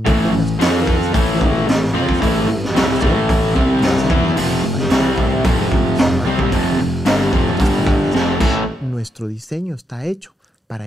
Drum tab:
CC |----------------|----------------|----------------|--------------x-|
HH |o---o---o---o---|o---o---o---o---|o---o---o---o---|o---o---o-------|
SD |----o-------oo--|---oo-------oo--|---oo-------o---|----o-------o---|
BD |o-----o-o-o----o|o-----o-o-o---o-|------o-o-o----o|o-----o-o-o---o-|

CC |----------------|
HH |----------------|
SD |----------------|
BD |----------------|